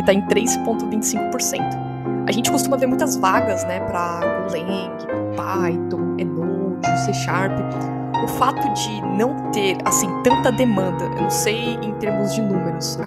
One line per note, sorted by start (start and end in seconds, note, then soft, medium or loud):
0.00 0.26 F2 soft
0.00 0.49 G#5 medium
0.27 0.69 G#3 soft
0.27 0.69 C4 soft
0.27 0.69 F4 soft
0.47 1.16 G5 medium
0.72 1.13 G#3 soft
0.72 1.14 C4 soft
0.72 1.14 F4 soft
1.16 1.57 G#3 soft
1.16 1.58 C4 soft
1.16 1.58 F4 soft
1.16 1.60 F5 medium
1.59 2.03 C2 soft
1.59 2.46 G5 medium
2.05 2.43 G#3 soft
2.05 2.43 C4 soft
2.05 2.44 F4 soft
2.46 2.87 G#3 soft
2.46 2.88 C4 soft
2.46 2.88 F4 soft
2.46 3.35 F5 medium
2.91 3.32 G#3 soft
2.91 3.32 C4 soft
2.91 3.32 F4 soft
3.34 3.79 G2 medium
3.34 4.23 E5 medium
3.80 4.20 G3 soft
3.80 4.20 A#3 soft
3.80 4.20 E4 soft
4.22 4.64 G3 soft
4.22 4.64 A#3 soft
4.22 4.64 E4 soft
4.22 5.10 D5 medium
4.68 5.08 G3 soft
4.68 5.08 A#3 soft
4.68 5.08 E4 soft
5.09 5.54 G#2 medium
5.09 6.41 C5 medium
5.54 5.94 F3 soft
5.54 5.94 C4 soft
5.54 5.94 F4 soft
5.97 6.37 F3 soft
5.97 6.38 C4 soft
5.97 6.38 F4 soft
6.41 6.81 F3 soft
6.41 6.82 C4 soft
6.41 6.82 F4 soft
6.84 7.28 C2 medium
6.84 7.50 F5 medium
7.30 7.69 D#3 soft
7.30 7.69 C4 soft
7.30 7.69 G#4 soft
7.50 8.15 D#5 medium
7.73 8.12 D#3 soft
7.73 8.12 C4 soft
7.73 8.13 G#4 soft
8.14 8.55 D#3 soft
8.14 8.55 C4 soft
8.14 8.55 G#4 soft
8.14 8.58 A#5 medium
8.57 9.00 C2 medium
8.57 9.87 G#5 medium
9.02 9.41 D#3 soft
9.02 9.41 C4 soft
9.02 9.42 G#4 soft
9.44 9.84 D#3 soft
9.44 9.84 C4 soft
9.44 9.84 G#4 soft
9.86 10.28 D#3 soft
9.86 10.29 C4 soft
9.86 10.29 G#4 medium
9.86 10.31 C6 medium
10.30 10.75 C#2 medium
10.30 11.20 A#5 loud
10.76 11.17 E3 soft
10.76 11.17 A#3 soft
10.76 11.17 G#4 soft
11.18 11.61 E3 soft
11.18 11.62 A#3 soft
11.18 11.62 G#4 soft
11.18 12.08 G#5 medium
11.65 12.06 E3 soft
11.65 12.06 A#3 soft
11.65 12.06 G#4 soft
12.06 12.52 C#2 soft
12.06 13.03 E5 medium
12.53 12.94 E3 soft
12.53 12.94 A#3 soft
12.53 12.94 G#4 soft
12.98 13.03 E3 soft
12.98 13.03 A#3 soft
12.98 13.03 G#4 soft